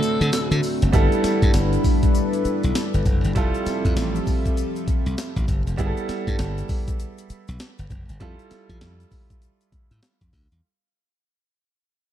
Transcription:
Already playing: analog synth pad D3 A3 C4 F#4 E5, grand piano F#3 C4 D4 E4 A4, alto saxophone A4
0.03 closed hi-hat, tambourine, shaker
0.21 slap bass D3, closed hi-hat, shaker
0.33 snare, closed hi-hat, tambourine, shaker
0.51 slap bass D3, closed hi-hat, shaker
0.63 open hi-hat, tambourine, shaker
0.82 slap bass F#1, closed hi-hat, shaker
0.92 slap bass G1, grand piano G3 B3 E4 A4, analog synth pad G3 D4 E4 A4 B4, kick, closed hi-hat, tambourine, shaker
1.12 closed hi-hat, shaker
1.24 muted slap bass stroke, snare, closed hi-hat, tambourine, shaker
1.42 slap bass G2, kick, closed hi-hat, shaker
1.54 slap bass G1, snare, closed hi-hat, tambourine, shaker
1.73 closed hi-hat, shaker
1.84 kick, open hi-hat, tambourine, shaker
2.03 kick, closed hi-hat, shaker
2.15 closed hi-hat, tambourine, shaker
2.33 closed hi-hat, shaker
2.45 muted slap bass stroke, closed hi-hat, shaker
2.63 slap bass B1, closed hi-hat, shaker
2.75 snare, closed hi-hat, tambourine, shaker
2.94 slap bass G1, closed hi-hat, shaker
3.05 slap bass F1, kick, closed hi-hat, tambourine, shaker
3.24 slap bass G1, closed hi-hat, shaker
3.35 slap bass F1, analog synth pad F3 C4 E5, grand piano G3 E4 F4 A4, kick, closed hi-hat, tambourine, shaker
3.55 closed hi-hat, shaker
3.66 muted slap bass stroke, snare, closed hi-hat, tambourine, shaker
3.85 slap bass F2, kick, closed hi-hat, shaker
3.96 slap bass A1, snare, closed hi-hat, tambourine, shaker
4.15 closed hi-hat, shaker
4.26 kick, open hi-hat, tambourine, shaker
4.46 kick, closed hi-hat, shaker
4.57 closed hi-hat, tambourine, shaker
4.76 closed hi-hat, shaker
4.88 muted slap bass stroke, kick, closed hi-hat, shaker
5.06 slap bass C2, closed hi-hat, shaker
5.18 snare, closed hi-hat, tambourine, shaker
5.36 slap bass A1, kick, closed hi-hat, shaker
5.48 slap bass G1, kick, closed hi-hat, tambourine, shaker
5.67 slap bass F1, closed hi-hat, shaker
5.77 slap bass G1, grand piano G3 B3 E4 G#4, kick, closed hi-hat, shaker
5.86 grand piano A4
5.97 closed hi-hat, shaker
6.09 muted slap bass stroke, snare, closed hi-hat, shaker
6.27 slap bass G2, kick, closed hi-hat, shaker
6.39 slap bass G1, snare, closed hi-hat, shaker
6.58 closed hi-hat, shaker
6.69 kick, open hi-hat, shaker
6.88 kick, closed hi-hat, shaker
7.00 closed hi-hat, shaker
7.18 closed hi-hat, shaker
7.30 muted slap bass stroke, closed hi-hat, shaker
7.48 slap bass B1, closed hi-hat, shaker
7.60 snare, closed hi-hat, shaker
7.78 slap bass G1, closed hi-hat, shaker
7.90 slap bass F1, kick, closed hi-hat, shaker
8.09 slap bass G1, closed hi-hat, shaker
8.20 slap bass F2, grand piano G3 E4 F4 A4, kick, closed hi-hat, shaker
8.39 closed hi-hat, shaker
8.51 muted slap bass stroke, snare, closed hi-hat, shaker
8.69 slap bass F3, kick, closed hi-hat, shaker
8.81 slap bass F2, snare, closed hi-hat, shaker
9.00 closed hi-hat, shaker
9.11 kick, open hi-hat, shaker
9.30 kick, closed hi-hat, shaker
9.42 closed hi-hat, shaker
9.61 closed hi-hat, shaker
9.72 muted slap bass stroke, kick, closed hi-hat, shaker
9.91 slap bass A2, closed hi-hat, shaker
10.03 snare, closed hi-hat, shaker
10.21 slap bass F2, kick, closed hi-hat, shaker
10.33 slap bass D2, kick, open hi-hat, shaker
10.52 slap bass E2, closed hi-hat, shaker

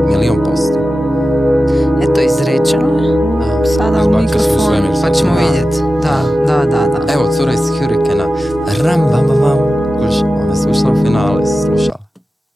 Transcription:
Already playing: double bass section C#2, analog synth pad E3 C#4 D#4 G#4 B4
8.71 double bass section C#2, analog synth pad D#3
8.82 analog synth pad G#3
9.43 analog synth pad B3

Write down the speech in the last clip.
Milion posto. Eto, izrečeno je u, Da. sada u Izbacio si u mikrofon, svemir pa sad. ćemo Da. vidjeti. Da, da, da, da. Evo, cura iz Hurricana, ram, bam, bam, bam, kuž, one su ušle u finale, slušala.